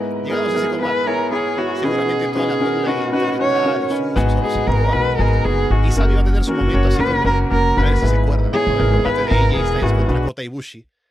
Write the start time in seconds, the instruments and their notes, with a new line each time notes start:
Already playing: grand piano G#2 B3 E4 G#4 B4
0.30 grand piano B3 E4 G#4 A#4, cello G#4
0.55 grand piano B3 E4 G#4 A#4
0.81 grand piano B3 E4 G#4 B4, cello B4
1.07 grand piano B3 E4 G#4 C#5, cello A#4
1.32 grand piano B3 E4 G#4 C#5, cello G#4
1.57 grand piano B3 E4 G#4 C#5, cello F#4
1.83 grand piano B2 C#4 D#4 F#4 B4, cello G#4
2.35 grand piano C#4 D#4 F#4 B4, cello G#4
2.61 grand piano C#4 D#4 F#4 A#4
2.87 grand piano C#4 D#4 F#4 B4, cello F#4
3.12 grand piano C#4 D#4 F#4 B4, cello F#4
3.38 grand piano C#4 D#4 F#4 B4, cello C#5
3.64 grand piano C#4 D#4 F#4 A#4
3.90 grand piano C#4 D#4 F#4 B4
4.16 upright bass G#1, grand piano G#2 B3 D#4 F#4 G#4
4.42 grand piano B3 D#4 F#4 B4, cello G#4
4.55 upright bass G#1
4.67 upright bass G#1, grand piano B3 D#4 F#4 G#4, cello A#4
4.93 upright bass B1, grand piano B3 D#4 F#4 A#4, cello B4
5.18 upright bass G#1, grand piano B3 D#4 F#4 G#4, cello A#4
5.45 upright bass F#1, grand piano B3 D#4 F#4 G#4, cello G#4
5.70 upright bass G#1, grand piano B3 D#4 F#4 G#4, cello F#4
5.96 upright bass F#1, grand piano A#3 C#4 F#4 A#4
6.47 grand piano A#3 C#4 F#4 A#4, cello F#4
6.61 upright bass F#1
6.73 upright bass F#1, grand piano A#3 C#4 F#4 C#5
6.99 upright bass F#1, grand piano A#3 C#4 F#4 A#4, cello B4
7.24 upright bass F#1, grand piano A#3 C#4 F#4 A#4, cello A#4
7.50 upright bass F1, grand piano A#3 C#4 F#4 A#4, cello A#4
7.76 upright bass F#1, grand piano A#3 C#4 F#4 A#4, cello B4
8.02 upright bass G#1, grand piano G#2 B3 E4 G#4 B4
8.52 grand piano B3 E4 G#4 C#5, cello G#4
8.67 upright bass G#1
8.79 upright bass G#1, grand piano B3 E4 G#4 A#4
9.04 upright bass G#1, grand piano B3 E4 G#4 B4, cello B4
9.30 upright bass G#1, grand piano B3 E4 G#4 B4, cello A#4
9.56 upright bass E1, grand piano B3 E4 G#4 A#4, cello G#4
9.82 upright bass G#1, grand piano B3 E4 G#4 B4, cello F#4
10.07 upright bass B1, grand piano B2 D4 F#4 G#4 B4